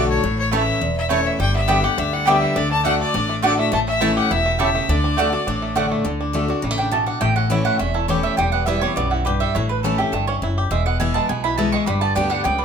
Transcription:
Already playing: B1 A2 D3 A3 D4 F#4
0.10 C#5
0.24 A1 A2
0.39 C#5
0.51 E3 A3 C#4 E4 C#5 E5 A5
0.81 E1 E2
0.97 E5
1.09 E3 A3 C#4 E4 C#5 A5
1.26 E5
1.40 G1 G2 G3 G5
1.55 B3 E5
1.68 D3 G3 B3 D4 G4 D5 G5
1.83 B3 G4 F#5
1.98 D2 D3 D4 E5
2.13 G3 F#5
2.25 D3 G3 B3 G4 D5 E5 G5
2.41 G3
2.56 D2 D3 D4 D5
2.71 D4 A5
2.84 D3 A3 D4 F#4 D5 F#5
3.01 D4 D5
3.14 A1 A2 D4
3.29 A3
3.42 D3 A3 D4 F#4 D5 F#5
3.59 A3 E5
3.72 A1 A2 A3 A5
3.88 C#4 E5
4.01 E3 A3 C#4 E4 C#5 A5
4.17 G4 F#5
4.31 E1 B2 E4 E5
4.46 A3
4.59 C#3 A3 E4 G4 C#5 E5 A5
4.75 A3
4.88 D2 D3 D4 D5
5.04 D4
5.17 D3 A3 D4 F#4 D5 F#5
5.32 D4 F#4
5.47 A1 A2 D4
5.62 A3
5.75 D3 A3 D4 F#4 D5 F#5
5.92 A3
6.05 D2 D3
6.21 D4
6.33 D3 A3 D4 F#4
6.48 D4 F#4
6.62 A1 C#3 G3
6.71 A3
6.78 D4 G5
6.91 B2 A3 A5
7.07 D4 F#5
7.21 A1 A2 A3 G5
7.36 C#4 F#5
7.50 E3 A3 C#4 E4 D5
7.65 A3 F#5
7.79 E1 E2 C#4 E5
7.94 E4 A4
8.08 E3 A3 C#4 E4 G4 C#5
8.23 A3 E5
8.37 E1 E2 G3 G5
8.52 B3 F#5
8.66 E3 G3 B3 E4 E5
8.81 G3 B3 E4 C#5
8.96 B1 F#2 B3 D5
9.11 E4 F#4
9.25 G2 G4 B4
9.40 G3 E5
9.55 A1 A2 E4 C#5
9.69 B4
9.83 E3 A3 C#4 E4 A4
9.98 C#4 E4 G4
10.12 G1 G2 A3 A4
10.27 C#4 C#5
10.42 F#1 F#2 E4
10.58 G4
10.71 E1 E2 G#3 E5
10.86 B3 F#5
11.00 E3 G#3 B3 E4 G#5
11.14 G#3 A5
11.29 B1 B2 B3 G#5
11.44 E4 B5
11.57 E3 G#3 B3 E4 A5
11.72 G#3 C#6
11.86 G1 G2 G3 B5
12.01 B3 A5
12.15 D2 D3 G3 B3 D4 G4 G5
12.30 G3 F#5
12.44 C#2 F#2 B3 G5
12.58 D4 B4

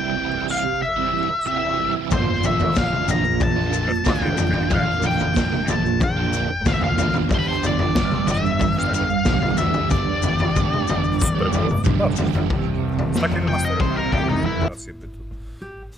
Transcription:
Already playing: C3 E3 G3 C4 E4 G5
0.16 C3 E3 G3 C4 E4
0.49 E3 G3 C4 E4 F5
0.65 muted overdriven electric guitar stroke
0.82 E5
0.96 G3 C4 E4
1.13 E3 G3 C4 E4
1.29 muted overdriven electric guitar stroke
1.46 C3 E3 G3 C4 E4 E5
1.79 E3 G3 C4 E4
1.94 G3 C4 E4
2.10 A#1 A#2 D3 A#3 D4 F4 C5, kick, floor tom, maracas
2.42 A#1 D3 A#3 D4 F4 E5, floor tom, maracas
2.59 floor tom, maracas
2.75 A#1 A#2 D3 A#3 D4 F4 F5, kick, snare, maracas
2.93 mid tom
3.08 A#1 D3 A#3 D4 F4 A#5, floor tom, maracas
3.24 muted overdriven electric guitar stroke, maracas
3.40 A5, kick, floor tom, maracas
3.56 A#3 D4 F4
3.72 D3 A#3 D4 F4, maracas
3.88 muted overdriven electric guitar stroke, maracas
4.04 D2 A#2 D3 A#3 D4 F4, kick, snare, maracas
4.10 G5
4.22 floor tom
4.37 F2 D3 A#3 D4 F4, floor tom, maracas
4.53 A#3 D4 F4, floor tom
4.69 A#1 A#2 D3 A#3 D4 F4, kick, floor tom, maracas
4.74 F5
5.02 A#1 D3 A#3 D4 F4, floor tom, maracas
5.07 G5
5.19 floor tom, maracas
5.34 A#1 A#2 D3 A#3 D4 F4, kick, snare, maracas
5.52 mid tom
5.66 A#1 D3 A#3 D4 F4, floor tom, maracas
5.70 A5
5.84 muted overdriven electric guitar stroke, maracas
6.00 G5, kick, floor tom, maracas
6.16 A#3 D4 F4
6.33 D3 A#3 D4 F4, maracas
6.49 muted overdriven electric guitar stroke
6.66 D2 A#2 D3 A#3 D4 F4 F5, kick, snare, maracas
6.74 E5
6.81 F5, floor tom
6.98 D2 D3 A#3 D4 F4, floor tom, maracas
7.14 A#3 D4 F4, floor tom, maracas
7.29 G1 G2 D3 G3 B3 D4, kick, floor tom, maracas
7.34 G4 C5
7.39 B4
7.48 C5
7.63 G1 G3 B3 D4 G4 D5, floor tom, maracas
7.79 floor tom
7.95 G1 G2 D3 G3 B3 D4 G4, kick, snare, maracas
8.12 mid tom
8.27 G1 G3 B3 D4 G4 E5, floor tom, maracas
8.45 muted overdriven electric guitar stroke, maracas
8.59 kick, floor tom, maracas
8.77 G3 B3 D4 G4 F5
8.93 G3 B3 D4 G4 F5, maracas
9.09 muted overdriven electric guitar stroke, maracas
9.25 B1 G2 D3 G3 B3 D4 G4, kick, snare, maracas
9.42 floor tom
9.57 D2 G3 B3 D4 G4 E5, floor tom, maracas
9.73 G3 B3 D4 G4, floor tom, maracas
9.90 G1 G2 D3 G3 B3 D4 G4 D5, kick, floor tom, maracas
10.22 G1 G3 B3 D4 G4, floor tom, maracas
10.39 floor tom, maracas
10.55 G1 G2 D3 G3 B3 D4 G4, kick, mid tom, maracas
10.73 mid tom
10.87 G1 G3 B3 D4 G4, floor tom, maracas
11.04 muted overdriven electric guitar stroke, maracas
11.20 kick, floor tom, maracas
11.35 G3 B3 D4 G4
11.52 G3 B3 D4 G4, floor tom, maracas
11.68 muted overdriven electric guitar stroke, mid tom, maracas
11.84 B1 G2 D3 G3 B3 D4 G4, kick, mid tom, maracas
12.16 D2 G3 B3 D4 G4, floor tom, maracas
12.32 G3 B3 D4 G4, floor tom, maracas
12.49 C2 G2 C3, kick, floor tom
12.99 floor tom
13.12 F2 C3 F3, snare
13.32 floor tom
13.48 G5, mid tom
13.65 D#5
13.74 C3
13.79 C2 C3 C5, kick
13.97 A#4
14.12 G4, kick, floor tom
14.29 D#4, mid tom
14.36 C2
14.43 E2 E3 E4
14.61 floor tom

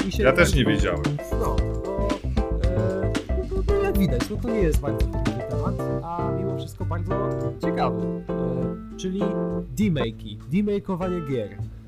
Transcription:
0.00 muted clean electric guitar stroke, snare, clap, closed hi-hat
0.13 C2, muted clean electric guitar stroke
0.26 E4 F4 A4 C5 E5, closed hi-hat
0.40 D2, muted clean electric guitar stroke
0.53 muted clean electric guitar stroke, kick, closed hi-hat
0.65 D3 E4 F4 A4 C5, muted clean electric guitar stroke
0.79 kick, closed hi-hat
0.92 D2, muted clean electric guitar stroke
1.05 D3, muted clean electric guitar stroke, snare, clap, closed hi-hat
1.19 F4 C5 E5, closed hi-hat
1.31 A1 E4 G4 A4 C5, muted clean electric guitar stroke, open hi-hat
1.45 G#1, muted clean electric guitar stroke
1.58 A1 G4 C5 E5, kick, closed hi-hat
1.71 muted clean electric guitar stroke
1.84 G4 C5 E5, closed hi-hat
1.97 A1 G4 C5 E5
2.10 snare, clap, closed hi-hat
2.24 C2, muted clean electric guitar stroke
2.37 E4 G4 A4 C5 G5, kick, closed hi-hat
2.50 A1, muted clean electric guitar stroke
2.63 G4 C5 E5, kick, closed hi-hat
2.76 A2 E4 G4 A4 C5, muted clean electric guitar stroke
2.90 muted clean electric guitar stroke, closed hi-hat
3.03 A1 G4 C5 E5
3.15 muted clean electric guitar stroke, snare, clap, closed hi-hat
3.29 C2 G4 C5 E5
3.43 G1, muted clean electric guitar stroke, open hi-hat
3.56 G#1, muted clean electric guitar stroke
3.68 A1 E4 G4 A4 C5 D5 E5, kick, closed hi-hat
3.82 muted clean electric guitar stroke
3.95 muted clean electric guitar stroke, kick, closed hi-hat
4.08 A1 G4 C5 E5
4.21 muted clean electric guitar stroke, snare, clap, closed hi-hat
4.35 G1, muted clean electric guitar stroke
4.47 E4 G4 A4 C5 E5, open hi-hat
4.61 A1, muted clean electric guitar stroke
4.74 A2, muted clean electric guitar stroke, kick, closed hi-hat
4.87 A2 E4 G4 A4 C5, muted clean electric guitar stroke
5.00 kick, closed hi-hat
5.14 A1 E5 A5, muted clean electric guitar stroke
5.26 A2 D5 G5, muted clean electric guitar stroke, snare, clap, closed hi-hat
5.40 G4 A4 C5 E5, closed hi-hat
5.53 A1 A4 D5, muted clean electric guitar stroke, open hi-hat
5.66 B1 G4 C5, muted clean electric guitar stroke
5.79 C3 E4 G4 A#4 D5
6.18 C3 E4 G4 A#4 E5
7.10 C3 E4 G4 A#4 D5
7.63 F3 E4 G4 A4 C5
8.29 F3 E4 G4 A4 C5
9.21 F3 E4 G4 A4 C5
10.00 G3 F4 A4 A#4 C5

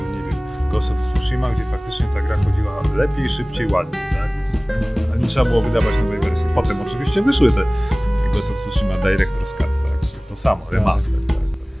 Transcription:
Already playing: A#4
0.31 F#4, kick, closed hi-hat
0.58 C#2, closed hi-hat
0.73 B1, kick, closed hi-hat
1.16 A#1, kick, cross-stick, closed hi-hat
1.42 closed hi-hat
1.58 kick, open hi-hat
1.84 closed hi-hat
2.00 C#2 G#4, kick, closed hi-hat
2.27 closed hi-hat
2.42 C#2 G#4, kick, closed hi-hat
2.70 closed hi-hat
2.84 G#1, kick, cross-stick, closed hi-hat
3.11 closed hi-hat
3.27 kick, open hi-hat
3.53 closed hi-hat
3.69 kick, closed hi-hat
3.96 closed hi-hat
4.11 F#1, kick, closed hi-hat
4.54 E1, kick, snare
4.81 snare
4.96 D#2, snare
5.23 snare
5.38 G#1 D#4, kick, crash
5.64 closed hi-hat, high woodblock
5.80 G#1 D#4 F#4 B4, kick, closed hi-hat, tambourine
6.07 closed hi-hat
6.22 D#2 F#4, kick, cross-stick, closed hi-hat
6.49 closed hi-hat
6.64 kick, open hi-hat, tambourine
7.07 G#4, kick, closed hi-hat
7.34 B1, closed hi-hat
7.49 A#1, kick, closed hi-hat, tambourine
7.91 G#1 B4, kick, cross-stick, closed hi-hat, high woodblock
8.18 closed hi-hat
8.33 kick, cross-stick, open hi-hat, tambourine
8.76 F#1 C#5, kick, closed hi-hat
9.02 closed hi-hat, high woodblock
9.18 F#1 A#4, kick, closed hi-hat, tambourine
9.45 closed hi-hat
9.60 C#2, kick, cross-stick, closed hi-hat
9.87 closed hi-hat
10.02 kick, open hi-hat, tambourine
10.29 closed hi-hat
10.45 kick, closed hi-hat
10.72 closed hi-hat
10.87 A#1, kick, closed hi-hat, tambourine
11.14 closed hi-hat
11.29 F#1, kick, cross-stick, closed hi-hat, high woodblock

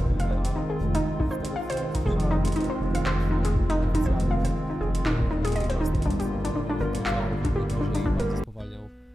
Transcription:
Already playing: D#3 G#3 C4 F4
0.06 F1, kick
0.20 F5, closed hi-hat
0.31 C5
0.45 closed hi-hat
0.56 D#4
0.70 G#4
0.81 F1
0.95 D#4, closed hi-hat
1.20 D#4, kick
1.31 C5
1.45 closed hi-hat
1.56 F5
1.70 C5, closed hi-hat
1.72 closed hi-hat
1.77 closed hi-hat
1.95 D#4, kick, closed hi-hat
2.06 F1 G#4, kick
2.20 closed hi-hat
2.31 D#4
2.45 closed hi-hat
2.48 closed hi-hat
2.52 closed hi-hat
2.56 D#4, closed hi-hat
2.61 closed hi-hat
2.64 closed hi-hat
2.70 C5
2.81 F1
2.95 F5, closed hi-hat
3.06 F1 C5, clap
3.31 D#4
3.45 G#4, closed hi-hat
3.56 kick
3.70 D#4, closed hi-hat
3.95 D#4, closed hi-hat
4.06 F1 C5, kick
4.20 closed hi-hat
4.31 F5
4.45 C5, closed hi-hat
4.70 D#4
4.81 F1 G#4
4.95 closed hi-hat
5.06 D#1 D#4, clap
5.20 kick
5.31 D#4
5.45 G#4, closed hi-hat
5.47 closed hi-hat
5.52 D#5, closed hi-hat
5.56 closed hi-hat
5.60 closed hi-hat
5.64 closed hi-hat
5.70 C5, closed hi-hat
5.81 D#4
5.95 kick, closed hi-hat
6.02 G1 D3 G3 A#3 D4 F4, kick, closed hi-hat
6.10 closed hi-hat
6.20 G4, closed hi-hat
6.45 D4, closed hi-hat
6.56 D4
6.70 D4
6.81 G1 A#4
6.95 closed hi-hat
7.06 G1 F5, clap
7.20 A#4
7.45 D4, kick, closed hi-hat
7.56 G4
7.70 closed hi-hat
7.81 D4
7.95 D4, closed hi-hat
8.06 G1 D4 G4, kick
8.20 A#4, closed hi-hat

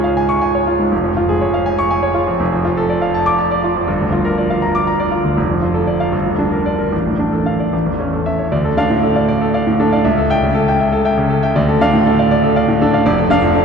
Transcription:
Already playing: C#2 G#2 F4 G#4 C#5
0.04 F5
0.17 G#5
0.29 C#6
0.42 G#5
0.55 C#5
0.67 F4
0.79 G#2
0.92 F1
1.04 F2
1.17 F4
1.29 G#4
1.41 C#5
1.54 F5
1.66 G#5
1.79 C#6
1.91 G#5
2.03 C#5
2.14 F4
2.27 F2
2.40 F1
2.53 F2
2.65 F4
2.77 A4
2.90 D5
3.02 F5
3.14 A5
3.26 D6
3.39 A5
3.51 D5
3.64 F4
3.76 F2
3.88 G1
4.01 D2
4.12 F4
4.25 A#4
4.38 D5
4.50 F5
4.62 A#5
4.75 D6
4.87 A#5
5.00 D5
5.12 F4
5.24 D2
5.37 F1
5.49 F2
5.62 F4
5.74 A4
5.87 D5
6.00 F5
6.12 G1
6.25 D2
6.38 D4
6.52 A#4
6.66 D5
6.79 A#4
6.92 A1
7.06 A2
7.19 D4
7.33 A4
7.46 F5
7.60 D5
7.73 A1
7.86 E2
8.00 C#4
8.13 A4
8.26 E5
8.39 C#5
8.52 D2 D5
8.65 A4
8.77 D4 D5 F5
8.90 A2
9.03 A4
9.16 D5 F5
9.28 D5
9.41 A4
9.54 D5 F5
9.67 A2
9.80 D4 A4
9.92 D5 F5
10.05 C#2 E5
10.17 A4
10.30 E5 G5
10.43 C#3
10.54 A4
10.68 E5 G5
10.80 E5
10.93 A4
11.05 E5 G5
11.17 C#3
11.30 A4
11.43 E5 G5
11.56 D2 D5
11.69 A4
11.81 D4 D5 F5
11.93 A2
12.06 A4
12.19 D5 F5
12.31 D5
12.43 A4
12.56 D5 F5
12.68 A2
12.82 D4 A4
12.93 D5 F5
13.06 F1 D5
13.18 A4
13.30 D4 D5 F5
13.42 F2
13.55 A4

